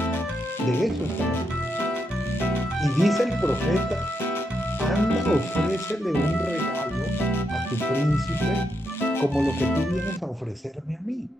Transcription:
Already playing: E5
0.00 E2 C4 E4 A4, high conga
0.12 D5, high timbale, short guiro
0.28 A1 C5, high conga, high timbale, long guiro
0.58 C4 E4 A4, high conga, high timbale, short guiro
0.69 high timbale
0.74 short guiro
0.81 high timbale
0.88 E2, high conga, high timbale, long guiro
1.00 E2, low timbale
1.05 high conga
1.10 low timbale
1.19 E2 C4 E4 A4 D5, high conga, low timbale, short guiro
1.33 E5, short guiro
1.40 low timbale
1.48 E1 E5, high conga, high timbale, long guiro
1.79 B3 E4 G4, high conga, high timbale, short guiro
1.95 high timbale, short guiro
2.09 B1 D5, high conga, high timbale, long guiro
2.26 B1, high conga
2.40 B1 B3 E4 G4 E5, high conga, high timbale, low timbale, short guiro
2.55 high timbale, short guiro
2.70 E1 G5, high conga, high timbale, long guiro
2.86 D5
2.99 B3 E4 G4 E5, high conga, high timbale, short guiro
3.16 high timbale, short guiro
3.30 B1 E5, high conga, high timbale, long guiro
3.45 B1
3.59 B1 B3 E4 G4 D5, high conga, high timbale, short guiro
3.75 E5, high timbale, short guiro
3.90 E1, high conga, high timbale, long guiro
4.20 B3 E4 G4, high conga, high timbale, short guiro
4.35 high timbale, short guiro
4.49 B1 E5, high conga, high timbale, long guiro
4.64 B1
4.79 B1 B3 E4 G4 D5, high conga, high timbale, low timbale, short guiro
4.95 E5, high timbale, short guiro
5.10 E2 B3 E4 G4, low conga, high timbale, long guiro
5.25 E2 B3 E4 G4, low conga, high timbale, long guiro
5.55 E2 B3 E4 G4, low conga, high timbale, long guiro
6.01 D5
6.15 E2 B3 E4 G4 E5, low conga, high timbale, long guiro
6.30 E2 E5, high conga, long guiro
6.46 high conga
6.59 B3 E4 G4, high conga, short guiro
6.75 short guiro
6.89 B1 D5, high conga, long guiro
7.05 B1, high conga
7.19 B1 B3 E4 G4 E5, high conga, short guiro
7.34 E5, short guiro
7.49 E2 G5, high conga, long guiro
7.65 D5, high conga
7.80 B3 E4 G4 E5, high conga, short guiro
7.95 short guiro
8.09 B1 E5, high conga, long guiro
8.25 B1 E5
8.40 B1 B3 E4 G4 G5, high conga, low conga, short guiro
8.55 short guiro
8.70 A1, high conga, long guiro
8.86 D5, high conga
9.00 C4 E4 A4 E5, high conga, short guiro
9.15 G5, short guiro
9.30 E2 A5, high conga, long guiro
9.46 E2, high conga
9.60 E2 C4 E4 A4 E5, high conga, short guiro
9.75 D5, short guiro
9.91 A1 C5, high conga, long guiro
10.06 high conga

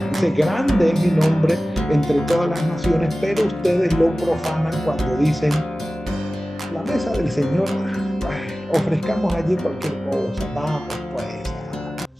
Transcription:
Already playing: G2 G3 C4 D4
0.01 A1
0.15 G3, clap
0.41 G1 C4, tambourine
0.68 G1 G2, kick
0.96 D4, tambourine
1.23 G3, clap
1.49 A1 C4, tambourine
1.76 D2 D3, kick
2.03 F4, tambourine
2.17 D2
2.29 D2 F3, clap
2.57 D4, clap, tambourine
2.84 D2 D3, kick
3.10 F4, tambourine
3.37 F3, clap
3.65 A1 D4, tambourine
3.90 D2 D3, kick
4.18 F4, tambourine
4.32 E2
4.45 F3, clap
4.72 D2 D4, tambourine
4.99 D2 D3, kick
5.25 F4, tambourine
5.52 F3, clap
5.79 D2 D4, tambourine
6.07 G1 G2 C5, kick, crash
6.33 D4
6.61 G3, clap
6.87 D2 C5, clap
7.14 G2, kick
7.42 G1 C4
7.68 G3, clap
7.94 D2 C5
8.21 G1 G2 C5, kick
8.49 D4
8.75 G3, clap
9.03 D2 C5
9.30 G2, kick
9.57 G1 C4
9.83 G3, clap
10.11 A1 C5
10.37 D2 D3 A4, kick
10.67 F4
10.91 F3, clap
11.18 A1 A4, clap
11.45 D3, kick
11.72 D2 D4
11.99 F3, clap

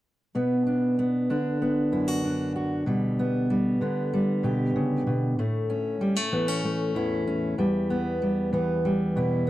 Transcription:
0.35 B2 B3
0.67 D4
0.99 B3
1.30 D3 D4
1.62 B3
1.92 F#2 E4
2.08 F#4
2.24 D4
2.56 F#4
2.86 B2 G3
3.19 B3
3.50 G3
3.81 D3 B3
4.13 G3
4.43 B2 G4
4.76 C#3
5.07 B2
5.39 A2 A3
5.70 C#4
6.01 G3
6.16 A3
6.32 E3 B3
6.48 C#4
6.64 A3
6.95 E2 E4
7.27 C#4
7.58 E2 G3
7.90 B3
8.22 G3
8.53 E3 B3
8.85 G3
9.16 B2 E4

